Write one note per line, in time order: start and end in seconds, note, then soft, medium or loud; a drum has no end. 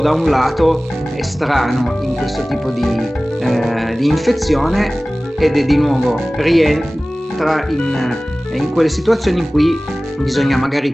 0.00 0.25 C#5 loud
0.25 0.52 G1 medium
0.25 0.48 B3 medium
0.25 0.48 E4 medium
0.25 0.49 G4 medium
0.25 0.33 B4 medium
0.25 bombo low medium
0.25 bombo rim medium
0.25 high conga medium
0.25 short guiro medium
0.42 0.59 A4 medium
0.42 bombo rim medium
0.42 short guiro medium
0.58 1.10 B1 loud
0.58 1.51 B4 medium
0.58 bombo low medium
0.58 bombo rim medium
0.58 high conga medium
0.58 long guiro medium
0.90 1.13 B3 medium
0.90 1.13 D4 medium
0.90 1.13 F#4 medium
0.90 bombo rim medium
0.90 high conga medium
0.90 short guiro medium
1.01 low conga medium
1.06 bombo rim medium
1.06 short guiro medium
1.12 low conga medium
1.21 1.35 F#2 loud
1.21 bombo rim medium
1.21 low conga loud
1.21 long guiro medium
1.35 low conga medium
1.45 low conga medium
1.54 1.80 D2 medium
1.54 1.77 B3 medium
1.54 1.77 D4 medium
1.54 1.77 F#4 medium
1.54 bombo low medium
1.54 bombo rim medium
1.54 short guiro medium
1.70 bombo rim medium
1.70 short guiro medium
1.77 low conga medium
1.86 2.38 G1 loud
1.86 2.02 G4 medium
1.86 2.00 D5 loud
1.86 bombo low medium
1.86 bombo rim medium
1.86 high conga soft
1.86 long guiro medium
2.02 2.18 F#4 medium
2.02 2.17 D5 loud
2.17 2.41 B3 medium
2.17 2.41 D4 medium
2.17 2.42 G4 medium
2.17 2.27 B4 medium
2.17 2.24 F#5 loud
2.17 bombo rim medium
2.17 high conga medium
2.17 short guiro medium
2.33 2.50 G4 medium
2.33 2.49 E5 loud
2.33 bombo rim medium
2.33 short guiro medium
2.50 2.64 D2 loud
2.50 2.82 G4 medium
2.50 2.80 D5 loud
2.50 bombo rim medium
2.50 high conga soft
2.50 long guiro medium
2.82 3.09 B1 medium
2.82 3.05 B3 medium
2.82 3.05 D4 medium
2.82 3.06 G4 medium
2.82 2.91 G4 medium
2.82 2.90 D5 medium
2.82 bombo low medium
2.82 bombo rim medium
2.82 high conga medium
2.82 short guiro medium
2.99 3.14 D4 medium
2.99 3.16 B4 loud
2.99 bombo rim medium
2.99 short guiro medium
3.15 3.66 A1 loud
3.15 3.30 C#4 medium
3.15 3.30 A4 loud
3.15 bombo low medium
3.15 bombo rim medium
3.15 high conga soft
3.15 long guiro medium
3.31 3.38 D4 medium
3.31 3.38 B4 medium
3.46 3.69 C#4 medium
3.46 3.69 E4 medium
3.46 4.07 E4 medium
3.46 3.70 A4 medium
3.46 4.07 C#5 loud
3.46 bombo rim medium
3.46 high conga medium
3.46 short guiro medium
3.63 bombo rim medium
3.63 low conga medium
3.63 short guiro medium
3.78 3.92 E2 loud
3.78 bombo rim medium
3.78 high conga soft
3.78 long guiro medium
4.10 4.36 C#2 medium
4.10 4.33 C#4 medium
4.10 4.33 E4 medium
4.10 4.19 E4 medium
4.10 4.33 A4 medium
4.10 4.19 B4 medium
4.10 bombo low medium
4.10 bombo rim medium
4.10 high conga medium
4.10 low conga medium
4.10 short guiro medium
4.27 4.35 C#4 medium
4.27 4.36 A4 medium
4.27 bombo rim medium
4.27 short guiro medium
4.42 4.94 E1 loud
4.42 4.88 E4 medium
4.42 4.91 B4 loud
4.42 bombo low medium
4.42 bombo rim medium
4.42 high conga soft
4.42 long guiro medium
4.74 4.97 B3 medium
4.74 4.97 E4 medium
4.74 4.97 G4 medium
4.74 bombo rim medium
4.74 high conga medium
4.74 short guiro medium
4.90 5.06 D4 medium
4.90 5.06 B4 medium
4.90 bombo rim medium
4.90 short guiro medium
5.06 5.19 B1 loud
5.06 5.22 B3 medium
5.06 5.22 G4 medium
5.06 bombo rim medium
5.06 high conga soft
5.06 long guiro medium
5.23 5.30 C#4 medium
5.23 5.32 A4 medium
5.38 5.64 G1 medium
5.38 5.61 B3 medium
5.38 5.68 E4 medium
5.38 5.61 E4 medium
5.38 5.61 G4 medium
5.38 bombo low medium
5.38 bombo rim medium
5.38 high conga medium
5.38 short guiro medium
5.42 5.72 B4 medium
5.54 bombo rim medium
5.54 short guiro medium
5.70 6.22 B1 loud
5.70 6.16 D4 medium
5.70 6.17 B4 medium
5.70 bombo low medium
5.70 bombo rim medium
5.70 high conga medium
5.70 long guiro medium
6.02 6.25 B3 medium
6.02 6.25 D4 medium
6.02 6.26 F#4 medium
6.02 bombo rim medium
6.02 high conga medium
6.02 short guiro medium
6.18 6.80 E4 medium
6.18 6.79 C#5 medium
6.18 bombo rim medium
6.18 high conga medium
6.18 short guiro medium
6.34 6.47 A1 loud
6.34 bombo rim medium
6.34 long guiro medium
6.50 6.65 G2 medium
6.50 low conga medium
6.66 6.81 F#2 medium
6.66 6.89 A3 medium
6.66 6.89 C#4 medium
6.66 6.90 E4 medium
6.66 bombo low medium
6.66 bombo rim medium
6.66 low conga medium
6.66 short guiro medium
6.82 6.97 E2 medium
6.82 bombo rim medium
6.82 low conga medium
6.82 short guiro medium
6.98 7.50 D2 medium
6.98 7.49 F#4 medium
6.98 bombo low medium
6.98 long guiro medium
7.30 7.54 A3 medium
7.30 7.54 D4 medium
7.30 7.54 F#4 medium
7.30 bombo rim medium
7.30 high conga medium
7.30 short guiro medium
7.47 7.78 A4 medium
7.47 short guiro medium
7.63 7.95 F#2 medium
7.63 bombo low medium
7.63 long guiro medium
7.79 8.09 B4 loud
7.95 8.21 D2 medium
7.95 8.18 A3 medium
7.95 8.18 D4 medium
7.95 8.18 F#4 medium
7.95 bombo rim medium
7.95 high conga medium
7.95 short guiro medium
8.11 8.42 B4 loud
8.11 bombo rim medium
8.11 short guiro medium
8.26 8.79 B1 loud
8.26 bombo low medium
8.26 long guiro medium
8.44 8.59 A4 medium
8.59 8.82 B3 medium
8.59 8.82 D4 medium
8.59 8.82 F#4 medium
8.59 8.75 F#4 medium
8.59 bombo rim medium
8.59 high conga medium
8.59 short guiro medium
8.75 8.91 E4 medium
8.75 short guiro medium
8.91 9.24 D2 medium
8.91 9.22 F#4 medium
8.91 bombo low medium
8.91 long guiro medium
9.23 9.50 B1 medium
9.23 9.47 B3 medium
9.23 9.47 D4 medium
9.23 9.47 F#4 medium
9.23 bombo low medium
9.23 bombo rim medium
9.23 high conga medium
9.23 short guiro medium
9.39 bombo rim medium
9.39 short guiro medium
9.55 10.07 G1 loud
9.55 10.04 G4 medium
9.55 bombo low medium
9.55 long guiro medium
9.87 10.10 B3 medium
9.87 10.10 D4 medium
9.87 10.10 G4 medium
9.87 bombo rim medium
9.87 high conga medium
9.87 short guiro medium
10.02 10.18 A4 medium
10.02 short guiro medium
10.19 10.52 B1 medium
10.19 10.33 A4 medium
10.19 bombo low medium
10.19 long guiro medium
10.34 10.64 B4 loud
10.34 high conga medium
10.52 10.67 G1 medium
10.52 10.67 B3 medium
10.52 10.67 D4 medium
10.52 10.67 G4 medium
10.52 bombo low medium
10.52 bombo rim medium
10.52 high conga medium
10.52 short guiro medium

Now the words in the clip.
da un lato è strano in questo tipo di, eh, di infezione ed è di nuovo rientra in, eh, in quelle situazioni in cui bisogna magari